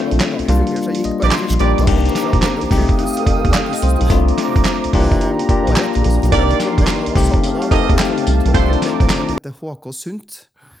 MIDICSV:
0, 0, Header, 1, 6, 480
1, 0, Start_track
1, 0, Tempo, 555556
1, 1622, Time_signature, 4, 2, 24, 8
1, 8104, End_track
2, 0, Start_track
2, 0, Title_t, "Analog synth pad"
2, 0, Program_c, 0, 89
2, 1627, Note_on_c, 0, 74, 73
2, 1628, Note_on_c, 0, 82, 74
2, 1631, Note_on_c, 0, 72, 77
2, 1631, Note_on_c, 0, 86, 91
2, 2337, Note_off_c, 0, 74, 0
2, 2338, Note_off_c, 0, 82, 0
2, 2340, Note_off_c, 0, 72, 0
2, 2340, Note_off_c, 0, 86, 0
2, 2342, Note_on_c, 0, 79, 71
2, 2344, Note_on_c, 0, 77, 79
2, 2344, Note_on_c, 0, 87, 87
2, 2345, Note_on_c, 0, 69, 82
2, 3530, Note_off_c, 0, 79, 0
2, 3531, Note_off_c, 0, 69, 0
2, 3531, Note_off_c, 0, 77, 0
2, 3531, Note_off_c, 0, 87, 0
2, 3545, Note_on_c, 0, 57, 79
2, 3545, Note_on_c, 0, 86, 94
2, 3546, Note_on_c, 0, 82, 73
2, 3548, Note_on_c, 0, 72, 72
2, 4256, Note_off_c, 0, 57, 0
2, 4257, Note_off_c, 0, 82, 0
2, 4257, Note_off_c, 0, 86, 0
2, 4258, Note_off_c, 0, 72, 0
2, 4267, Note_on_c, 0, 62, 76
2, 4267, Note_on_c, 0, 82, 79
2, 4269, Note_on_c, 0, 67, 85
2, 5453, Note_off_c, 0, 62, 0
2, 5453, Note_off_c, 0, 67, 0
2, 5453, Note_off_c, 0, 82, 0
2, 5463, Note_on_c, 0, 84, 68
2, 5465, Note_on_c, 0, 70, 78
2, 5466, Note_on_c, 0, 74, 76
2, 6175, Note_off_c, 0, 84, 0
2, 6176, Note_off_c, 0, 70, 0
2, 6177, Note_off_c, 0, 74, 0
2, 6188, Note_on_c, 0, 77, 71
2, 6188, Note_on_c, 0, 81, 79
2, 6189, Note_on_c, 0, 67, 89
2, 7373, Note_off_c, 0, 67, 0
2, 7373, Note_off_c, 0, 77, 0
2, 7384, Note_on_c, 0, 72, 83
2, 7385, Note_on_c, 0, 86, 91
2, 7386, Note_on_c, 0, 82, 79
2, 8086, Note_off_c, 0, 81, 0
2, 8096, Note_off_c, 0, 72, 0
2, 8096, Note_off_c, 0, 86, 0
2, 8104, Note_off_c, 0, 82, 0
2, 8104, End_track
3, 0, Start_track
3, 0, Title_t, "Horn section"
3, 0, Program_c, 1, 61
3, 1055, Note_on_c, 1, 63, 76
3, 1058, Note_on_c, 1, 67, 72
3, 1060, Note_on_c, 1, 74, 86
3, 1161, Note_off_c, 1, 63, 0
3, 1162, Note_off_c, 1, 67, 0
3, 1163, Note_off_c, 1, 74, 0
3, 1377, Note_on_c, 1, 63, 73
3, 1379, Note_on_c, 1, 67, 72
3, 1381, Note_on_c, 1, 74, 83
3, 1548, Note_off_c, 1, 63, 0
3, 1549, Note_off_c, 1, 67, 0
3, 1551, Note_off_c, 1, 74, 0
3, 5459, Note_on_c, 1, 63, 103
3, 5462, Note_on_c, 1, 70, 84
3, 5464, Note_on_c, 1, 74, 105
3, 5687, Note_off_c, 1, 63, 0
3, 5689, Note_off_c, 1, 70, 0
3, 5690, Note_off_c, 1, 74, 0
3, 6658, Note_on_c, 1, 67, 79
3, 6662, Note_on_c, 1, 69, 71
3, 6664, Note_on_c, 1, 75, 92
3, 6829, Note_off_c, 1, 67, 0
3, 6831, Note_off_c, 1, 69, 0
3, 6832, Note_off_c, 1, 75, 0
3, 7378, Note_on_c, 1, 62, 98
3, 7380, Note_on_c, 1, 69, 88
3, 7383, Note_on_c, 1, 72, 100
3, 7607, Note_off_c, 1, 62, 0
3, 7608, Note_off_c, 1, 69, 0
3, 7609, Note_off_c, 1, 72, 0
3, 8104, End_track
4, 0, Start_track
4, 0, Title_t, "Tine electric piano"
4, 0, Program_c, 2, 4
4, 0, Control_c, 2, 64, 127
4, 0, Note_on_c, 2, 57, 87
4, 0, Note_on_c, 2, 60, 78
4, 0, Note_on_c, 2, 62, 80
4, 0, Note_on_c, 2, 65, 85
4, 416, Note_off_c, 2, 62, 0
4, 418, Note_off_c, 2, 65, 0
4, 418, Note_on_c, 2, 55, 89
4, 420, Note_off_c, 2, 57, 0
4, 422, Note_off_c, 2, 60, 0
4, 422, Note_on_c, 2, 58, 84
4, 426, Note_on_c, 2, 62, 80
4, 428, Note_on_c, 2, 65, 100
4, 435, Control_c, 2, 64, 0
4, 580, Control_c, 2, 64, 127
4, 907, Note_on_c, 2, 75, 69
4, 1128, Note_off_c, 2, 75, 0
4, 1148, Note_on_c, 2, 84, 75
4, 1236, Note_off_c, 2, 55, 0
4, 1237, Note_off_c, 2, 58, 0
4, 1239, Note_off_c, 2, 62, 0
4, 1241, Note_off_c, 2, 65, 0
4, 1382, Note_on_c, 2, 55, 88
4, 1385, Note_on_c, 2, 58, 75
4, 1388, Note_on_c, 2, 62, 80
4, 1392, Note_on_c, 2, 67, 94
4, 1592, Note_off_c, 2, 84, 0
4, 1593, Note_off_c, 2, 55, 0
4, 1595, Note_off_c, 2, 58, 0
4, 1596, Note_off_c, 2, 62, 0
4, 1598, Note_off_c, 2, 67, 0
4, 1622, Note_on_c, 2, 58, 87
4, 1625, Note_on_c, 2, 62, 76
4, 1629, Note_on_c, 2, 63, 76
4, 1632, Note_on_c, 2, 67, 94
4, 1633, Control_c, 2, 64, 0
4, 1777, Control_c, 2, 64, 127
4, 2338, Note_off_c, 2, 63, 0
4, 2340, Note_on_c, 2, 56, 68
4, 2341, Note_off_c, 2, 67, 0
4, 2342, Note_off_c, 2, 58, 0
4, 2343, Note_off_c, 2, 62, 0
4, 2345, Note_on_c, 2, 60, 85
4, 2348, Note_on_c, 2, 63, 81
4, 2351, Note_on_c, 2, 67, 96
4, 2354, Control_c, 2, 64, 0
4, 2397, Note_on_c, 2, 57, 91
4, 2415, Note_off_c, 2, 56, 0
4, 2507, Control_c, 2, 64, 127
4, 2766, Note_off_c, 2, 60, 0
4, 2768, Note_off_c, 2, 63, 0
4, 2769, Note_off_c, 2, 67, 0
4, 2792, Note_off_c, 2, 57, 0
4, 3227, Note_on_c, 2, 75, 66
4, 3302, Note_off_c, 2, 75, 0
4, 3310, Note_on_c, 2, 72, 73
4, 3456, Note_off_c, 2, 72, 0
4, 3463, Note_on_c, 2, 69, 65
4, 3545, Note_on_c, 2, 57, 85
4, 3549, Note_on_c, 2, 60, 79
4, 3550, Note_on_c, 2, 62, 77
4, 3554, Control_c, 2, 64, 0
4, 3554, Note_on_c, 2, 65, 100
4, 3689, Note_off_c, 2, 69, 0
4, 3709, Control_c, 2, 64, 127
4, 4260, Note_off_c, 2, 62, 0
4, 4262, Note_off_c, 2, 65, 0
4, 4264, Note_off_c, 2, 57, 0
4, 4265, Note_off_c, 2, 60, 0
4, 4265, Note_on_c, 2, 58, 89
4, 4270, Note_on_c, 2, 62, 86
4, 4272, Note_on_c, 2, 65, 84
4, 4273, Control_c, 2, 64, 0
4, 4276, Note_on_c, 2, 67, 101
4, 4436, Control_c, 2, 64, 127
4, 4686, Note_off_c, 2, 58, 0
4, 4689, Note_off_c, 2, 62, 0
4, 4690, Note_off_c, 2, 65, 0
4, 4691, Note_off_c, 2, 67, 0
4, 4744, Note_on_c, 2, 58, 84
4, 4749, Note_on_c, 2, 62, 75
4, 4751, Note_on_c, 2, 65, 76
4, 4755, Note_on_c, 2, 67, 93
4, 5373, Note_off_c, 2, 58, 0
4, 5376, Note_off_c, 2, 62, 0
4, 5377, Note_off_c, 2, 65, 0
4, 5379, Note_off_c, 2, 67, 0
4, 5462, Note_on_c, 2, 58, 88
4, 5467, Note_on_c, 2, 62, 77
4, 5471, Note_on_c, 2, 63, 78
4, 5472, Note_on_c, 2, 67, 102
4, 5475, Control_c, 2, 64, 0
4, 5637, Control_c, 2, 64, 127
4, 6179, Note_off_c, 2, 63, 0
4, 6181, Note_off_c, 2, 67, 0
4, 6182, Note_off_c, 2, 58, 0
4, 6182, Note_on_c, 2, 57, 91
4, 6184, Note_off_c, 2, 62, 0
4, 6185, Note_on_c, 2, 60, 84
4, 6189, Note_on_c, 2, 63, 83
4, 6192, Note_on_c, 2, 67, 104
4, 6193, Control_c, 2, 64, 0
4, 6368, Control_c, 2, 64, 127
4, 6604, Note_off_c, 2, 57, 0
4, 6606, Note_off_c, 2, 60, 0
4, 6608, Note_off_c, 2, 63, 0
4, 6610, Note_off_c, 2, 67, 0
4, 6660, Note_on_c, 2, 57, 87
4, 6665, Note_on_c, 2, 60, 74
4, 6668, Note_on_c, 2, 63, 79
4, 6671, Note_on_c, 2, 67, 92
4, 7292, Note_off_c, 2, 57, 0
4, 7294, Note_off_c, 2, 60, 0
4, 7296, Note_off_c, 2, 63, 0
4, 7297, Note_off_c, 2, 67, 0
4, 7381, Note_on_c, 2, 57, 86
4, 7385, Note_on_c, 2, 60, 87
4, 7391, Note_on_c, 2, 62, 87
4, 7392, Control_c, 2, 64, 0
4, 7393, Note_on_c, 2, 65, 93
4, 7520, Control_c, 2, 64, 127
4, 8095, Note_off_c, 2, 62, 0
4, 8098, Note_off_c, 2, 65, 0
4, 8102, Note_off_c, 2, 57, 0
4, 8104, Note_off_c, 2, 60, 0
4, 8104, End_track
5, 0, Start_track
5, 0, Title_t, "Analog synth bass"
5, 0, Program_c, 3, 38
5, 102, Note_on_c, 3, 34, 87
5, 163, Note_off_c, 3, 34, 0
5, 337, Note_on_c, 3, 36, 49
5, 370, Note_off_c, 3, 36, 0
5, 418, Note_on_c, 3, 36, 111
5, 540, Note_off_c, 3, 36, 0
5, 903, Note_on_c, 3, 34, 50
5, 966, Note_off_c, 3, 34, 0
5, 1060, Note_on_c, 3, 34, 93
5, 1122, Note_off_c, 3, 34, 0
5, 1296, Note_on_c, 3, 34, 98
5, 1360, Note_off_c, 3, 34, 0
5, 1383, Note_on_c, 3, 34, 100
5, 1503, Note_off_c, 3, 34, 0
5, 1543, Note_on_c, 3, 35, 102
5, 1604, Note_off_c, 3, 35, 0
5, 1620, Note_on_c, 3, 36, 108
5, 1804, Note_off_c, 3, 36, 0
5, 2015, Note_on_c, 3, 34, 87
5, 2080, Note_off_c, 3, 34, 0
5, 2268, Note_on_c, 3, 36, 52
5, 2299, Note_off_c, 3, 36, 0
5, 2344, Note_on_c, 3, 36, 106
5, 2463, Note_off_c, 3, 36, 0
5, 2823, Note_on_c, 3, 39, 51
5, 2886, Note_off_c, 3, 39, 0
5, 2982, Note_on_c, 3, 39, 91
5, 3044, Note_off_c, 3, 39, 0
5, 3306, Note_on_c, 3, 36, 86
5, 3425, Note_off_c, 3, 36, 0
5, 3465, Note_on_c, 3, 35, 88
5, 3526, Note_off_c, 3, 35, 0
5, 3544, Note_on_c, 3, 36, 118
5, 3726, Note_off_c, 3, 36, 0
5, 3940, Note_on_c, 3, 34, 88
5, 4003, Note_off_c, 3, 34, 0
5, 4188, Note_on_c, 3, 36, 51
5, 4219, Note_off_c, 3, 36, 0
5, 4265, Note_on_c, 3, 36, 112
5, 4384, Note_off_c, 3, 36, 0
5, 4743, Note_on_c, 3, 34, 50
5, 4806, Note_off_c, 3, 34, 0
5, 4906, Note_on_c, 3, 34, 94
5, 4966, Note_off_c, 3, 34, 0
5, 5149, Note_on_c, 3, 34, 95
5, 5208, Note_off_c, 3, 34, 0
5, 5230, Note_on_c, 3, 34, 97
5, 5347, Note_off_c, 3, 34, 0
5, 5384, Note_on_c, 3, 35, 96
5, 5445, Note_off_c, 3, 35, 0
5, 5463, Note_on_c, 3, 36, 110
5, 5646, Note_off_c, 3, 36, 0
5, 5860, Note_on_c, 3, 34, 83
5, 5923, Note_off_c, 3, 34, 0
5, 6105, Note_on_c, 3, 36, 47
5, 6137, Note_off_c, 3, 36, 0
5, 6185, Note_on_c, 3, 36, 95
5, 6304, Note_off_c, 3, 36, 0
5, 6664, Note_on_c, 3, 39, 51
5, 6727, Note_off_c, 3, 39, 0
5, 6822, Note_on_c, 3, 39, 91
5, 6884, Note_off_c, 3, 39, 0
5, 7147, Note_on_c, 3, 36, 89
5, 7265, Note_off_c, 3, 36, 0
5, 7303, Note_on_c, 3, 35, 97
5, 7365, Note_off_c, 3, 35, 0
5, 7382, Note_on_c, 3, 36, 114
5, 7565, Note_off_c, 3, 36, 0
5, 7781, Note_on_c, 3, 34, 92
5, 7843, Note_off_c, 3, 34, 0
5, 8023, Note_on_c, 3, 36, 50
5, 8055, Note_off_c, 3, 36, 0
5, 8104, End_track
6, 0, Start_track
6, 0, Title_t, "Drums"
6, 98, Note_on_c, 9, 42, 52
6, 172, Note_on_c, 9, 39, 97
6, 177, Note_on_c, 9, 38, 112
6, 180, Note_off_c, 9, 39, 0
6, 180, Note_on_c, 9, 39, 70
6, 181, Note_off_c, 9, 42, 0
6, 181, Note_on_c, 9, 42, 76
6, 264, Note_off_c, 9, 38, 0
6, 267, Note_off_c, 9, 39, 0
6, 267, Note_off_c, 9, 42, 0
6, 338, Note_on_c, 9, 42, 54
6, 418, Note_off_c, 9, 42, 0
6, 418, Note_on_c, 9, 42, 75
6, 505, Note_off_c, 9, 42, 0
6, 578, Note_on_c, 9, 42, 53
6, 658, Note_off_c, 9, 42, 0
6, 658, Note_on_c, 9, 42, 64
6, 744, Note_off_c, 9, 42, 0
6, 818, Note_on_c, 9, 42, 65
6, 900, Note_off_c, 9, 42, 0
6, 900, Note_on_c, 9, 42, 65
6, 986, Note_off_c, 9, 42, 0
6, 1055, Note_on_c, 9, 42, 49
6, 1135, Note_on_c, 9, 39, 88
6, 1139, Note_off_c, 9, 42, 0
6, 1139, Note_on_c, 9, 38, 111
6, 1139, Note_on_c, 9, 42, 72
6, 1142, Note_off_c, 9, 39, 0
6, 1142, Note_on_c, 9, 39, 83
6, 1225, Note_off_c, 9, 42, 0
6, 1226, Note_off_c, 9, 38, 0
6, 1228, Note_off_c, 9, 39, 0
6, 1297, Note_on_c, 9, 42, 51
6, 1377, Note_off_c, 9, 42, 0
6, 1377, Note_on_c, 9, 42, 66
6, 1464, Note_off_c, 9, 42, 0
6, 1539, Note_on_c, 9, 42, 50
6, 1617, Note_off_c, 9, 42, 0
6, 1617, Note_on_c, 9, 42, 85
6, 1618, Note_on_c, 9, 49, 90
6, 1619, Note_on_c, 9, 36, 108
6, 1704, Note_off_c, 9, 42, 0
6, 1704, Note_off_c, 9, 49, 0
6, 1705, Note_off_c, 9, 36, 0
6, 1775, Note_on_c, 9, 42, 55
6, 1859, Note_on_c, 9, 38, 68
6, 1862, Note_off_c, 9, 42, 0
6, 1863, Note_on_c, 9, 42, 81
6, 1946, Note_off_c, 9, 38, 0
6, 1950, Note_off_c, 9, 42, 0
6, 2015, Note_on_c, 9, 36, 100
6, 2016, Note_on_c, 9, 42, 55
6, 2092, Note_on_c, 9, 39, 88
6, 2097, Note_on_c, 9, 38, 119
6, 2101, Note_off_c, 9, 36, 0
6, 2101, Note_off_c, 9, 39, 0
6, 2101, Note_off_c, 9, 42, 0
6, 2101, Note_on_c, 9, 39, 81
6, 2101, Note_on_c, 9, 42, 79
6, 2183, Note_off_c, 9, 38, 0
6, 2187, Note_off_c, 9, 42, 0
6, 2188, Note_off_c, 9, 39, 0
6, 2258, Note_on_c, 9, 42, 55
6, 2340, Note_on_c, 9, 36, 87
6, 2341, Note_on_c, 9, 46, 81
6, 2344, Note_off_c, 9, 42, 0
6, 2427, Note_off_c, 9, 36, 0
6, 2427, Note_off_c, 9, 46, 0
6, 2497, Note_on_c, 9, 36, 91
6, 2499, Note_on_c, 9, 42, 48
6, 2581, Note_off_c, 9, 42, 0
6, 2581, Note_on_c, 9, 42, 66
6, 2583, Note_off_c, 9, 36, 0
6, 2668, Note_off_c, 9, 42, 0
6, 2739, Note_on_c, 9, 42, 64
6, 2821, Note_on_c, 9, 36, 89
6, 2823, Note_off_c, 9, 42, 0
6, 2823, Note_on_c, 9, 42, 72
6, 2908, Note_off_c, 9, 36, 0
6, 2910, Note_off_c, 9, 42, 0
6, 2978, Note_on_c, 9, 42, 51
6, 2979, Note_on_c, 9, 36, 88
6, 3058, Note_on_c, 9, 39, 93
6, 3061, Note_off_c, 9, 39, 0
6, 3061, Note_on_c, 9, 39, 88
6, 3062, Note_off_c, 9, 42, 0
6, 3062, Note_on_c, 9, 42, 72
6, 3063, Note_on_c, 9, 38, 112
6, 3065, Note_off_c, 9, 36, 0
6, 3148, Note_off_c, 9, 39, 0
6, 3148, Note_off_c, 9, 42, 0
6, 3149, Note_off_c, 9, 38, 0
6, 3221, Note_on_c, 9, 42, 49
6, 3304, Note_off_c, 9, 42, 0
6, 3304, Note_on_c, 9, 42, 69
6, 3390, Note_off_c, 9, 42, 0
6, 3463, Note_on_c, 9, 42, 52
6, 3542, Note_off_c, 9, 42, 0
6, 3542, Note_on_c, 9, 36, 110
6, 3542, Note_on_c, 9, 42, 85
6, 3629, Note_off_c, 9, 36, 0
6, 3629, Note_off_c, 9, 42, 0
6, 3702, Note_on_c, 9, 42, 54
6, 3782, Note_on_c, 9, 38, 66
6, 3785, Note_off_c, 9, 42, 0
6, 3785, Note_on_c, 9, 42, 81
6, 3868, Note_off_c, 9, 38, 0
6, 3872, Note_off_c, 9, 42, 0
6, 3938, Note_on_c, 9, 36, 97
6, 3941, Note_on_c, 9, 42, 54
6, 4015, Note_on_c, 9, 39, 94
6, 4020, Note_on_c, 9, 38, 116
6, 4023, Note_off_c, 9, 39, 0
6, 4023, Note_on_c, 9, 39, 78
6, 4024, Note_off_c, 9, 36, 0
6, 4024, Note_off_c, 9, 42, 0
6, 4024, Note_on_c, 9, 42, 82
6, 4106, Note_off_c, 9, 38, 0
6, 4110, Note_off_c, 9, 39, 0
6, 4110, Note_off_c, 9, 42, 0
6, 4182, Note_on_c, 9, 42, 53
6, 4262, Note_on_c, 9, 36, 89
6, 4263, Note_on_c, 9, 46, 79
6, 4269, Note_off_c, 9, 42, 0
6, 4349, Note_off_c, 9, 36, 0
6, 4349, Note_off_c, 9, 46, 0
6, 4418, Note_on_c, 9, 36, 83
6, 4421, Note_on_c, 9, 42, 51
6, 4502, Note_off_c, 9, 42, 0
6, 4502, Note_on_c, 9, 42, 68
6, 4505, Note_off_c, 9, 36, 0
6, 4589, Note_off_c, 9, 42, 0
6, 4660, Note_on_c, 9, 42, 67
6, 4743, Note_on_c, 9, 36, 85
6, 4745, Note_off_c, 9, 42, 0
6, 4745, Note_on_c, 9, 42, 72
6, 4829, Note_off_c, 9, 36, 0
6, 4832, Note_off_c, 9, 42, 0
6, 4901, Note_on_c, 9, 42, 52
6, 4979, Note_on_c, 9, 39, 90
6, 4981, Note_off_c, 9, 39, 0
6, 4981, Note_on_c, 9, 39, 84
6, 4983, Note_off_c, 9, 42, 0
6, 4983, Note_on_c, 9, 38, 124
6, 4983, Note_on_c, 9, 42, 81
6, 5068, Note_off_c, 9, 39, 0
6, 5069, Note_off_c, 9, 42, 0
6, 5070, Note_off_c, 9, 38, 0
6, 5143, Note_on_c, 9, 42, 53
6, 5222, Note_off_c, 9, 42, 0
6, 5222, Note_on_c, 9, 42, 74
6, 5308, Note_off_c, 9, 42, 0
6, 5384, Note_on_c, 9, 42, 56
6, 5462, Note_off_c, 9, 42, 0
6, 5462, Note_on_c, 9, 42, 82
6, 5463, Note_on_c, 9, 36, 105
6, 5463, Note_on_c, 9, 54, 62
6, 5549, Note_off_c, 9, 36, 0
6, 5549, Note_off_c, 9, 42, 0
6, 5549, Note_off_c, 9, 54, 0
6, 5622, Note_on_c, 9, 42, 59
6, 5701, Note_on_c, 9, 38, 69
6, 5701, Note_on_c, 9, 54, 67
6, 5704, Note_off_c, 9, 42, 0
6, 5704, Note_on_c, 9, 42, 81
6, 5787, Note_off_c, 9, 38, 0
6, 5788, Note_off_c, 9, 54, 0
6, 5791, Note_off_c, 9, 42, 0
6, 5857, Note_on_c, 9, 36, 95
6, 5859, Note_on_c, 9, 42, 61
6, 5934, Note_on_c, 9, 39, 102
6, 5939, Note_on_c, 9, 38, 118
6, 5941, Note_off_c, 9, 39, 0
6, 5941, Note_on_c, 9, 39, 79
6, 5941, Note_on_c, 9, 54, 93
6, 5943, Note_off_c, 9, 36, 0
6, 5943, Note_off_c, 9, 42, 0
6, 5943, Note_on_c, 9, 42, 81
6, 6025, Note_off_c, 9, 38, 0
6, 6027, Note_off_c, 9, 39, 0
6, 6027, Note_off_c, 9, 54, 0
6, 6029, Note_off_c, 9, 42, 0
6, 6102, Note_on_c, 9, 42, 55
6, 6182, Note_on_c, 9, 36, 90
6, 6182, Note_on_c, 9, 46, 76
6, 6189, Note_off_c, 9, 42, 0
6, 6268, Note_off_c, 9, 36, 0
6, 6268, Note_off_c, 9, 46, 0
6, 6338, Note_on_c, 9, 36, 87
6, 6340, Note_on_c, 9, 42, 51
6, 6424, Note_off_c, 9, 42, 0
6, 6424, Note_on_c, 9, 42, 66
6, 6425, Note_off_c, 9, 36, 0
6, 6427, Note_on_c, 9, 54, 72
6, 6510, Note_off_c, 9, 42, 0
6, 6514, Note_off_c, 9, 54, 0
6, 6582, Note_on_c, 9, 42, 67
6, 6663, Note_on_c, 9, 36, 88
6, 6665, Note_on_c, 9, 54, 63
6, 6668, Note_off_c, 9, 42, 0
6, 6668, Note_on_c, 9, 42, 71
6, 6749, Note_off_c, 9, 36, 0
6, 6752, Note_off_c, 9, 54, 0
6, 6754, Note_off_c, 9, 42, 0
6, 6821, Note_on_c, 9, 36, 85
6, 6822, Note_on_c, 9, 42, 52
6, 6900, Note_on_c, 9, 39, 89
6, 6901, Note_off_c, 9, 39, 0
6, 6901, Note_on_c, 9, 39, 90
6, 6906, Note_off_c, 9, 42, 0
6, 6906, Note_on_c, 9, 38, 120
6, 6906, Note_on_c, 9, 42, 69
6, 6907, Note_off_c, 9, 36, 0
6, 6907, Note_on_c, 9, 54, 87
6, 6988, Note_off_c, 9, 39, 0
6, 6992, Note_off_c, 9, 42, 0
6, 6993, Note_off_c, 9, 38, 0
6, 6993, Note_off_c, 9, 54, 0
6, 7064, Note_on_c, 9, 42, 52
6, 7143, Note_off_c, 9, 42, 0
6, 7143, Note_on_c, 9, 42, 74
6, 7146, Note_on_c, 9, 54, 73
6, 7229, Note_off_c, 9, 42, 0
6, 7232, Note_off_c, 9, 54, 0
6, 7306, Note_on_c, 9, 42, 49
6, 7382, Note_on_c, 9, 36, 110
6, 7383, Note_off_c, 9, 42, 0
6, 7383, Note_on_c, 9, 42, 87
6, 7383, Note_on_c, 9, 54, 62
6, 7469, Note_off_c, 9, 36, 0
6, 7469, Note_off_c, 9, 42, 0
6, 7470, Note_off_c, 9, 54, 0
6, 7542, Note_on_c, 9, 42, 52
6, 7620, Note_on_c, 9, 38, 70
6, 7621, Note_on_c, 9, 54, 67
6, 7624, Note_off_c, 9, 42, 0
6, 7624, Note_on_c, 9, 42, 89
6, 7707, Note_off_c, 9, 38, 0
6, 7708, Note_off_c, 9, 54, 0
6, 7711, Note_off_c, 9, 42, 0
6, 7778, Note_on_c, 9, 36, 96
6, 7781, Note_on_c, 9, 42, 56
6, 7858, Note_on_c, 9, 39, 92
6, 7862, Note_off_c, 9, 39, 0
6, 7862, Note_on_c, 9, 39, 79
6, 7863, Note_on_c, 9, 38, 121
6, 7864, Note_off_c, 9, 36, 0
6, 7864, Note_on_c, 9, 54, 96
6, 7866, Note_off_c, 9, 42, 0
6, 7866, Note_on_c, 9, 42, 83
6, 7948, Note_off_c, 9, 39, 0
6, 7949, Note_off_c, 9, 38, 0
6, 7951, Note_off_c, 9, 54, 0
6, 7953, Note_off_c, 9, 42, 0
6, 8023, Note_on_c, 9, 42, 61
6, 8104, Note_off_c, 9, 42, 0
6, 8104, End_track
0, 0, End_of_file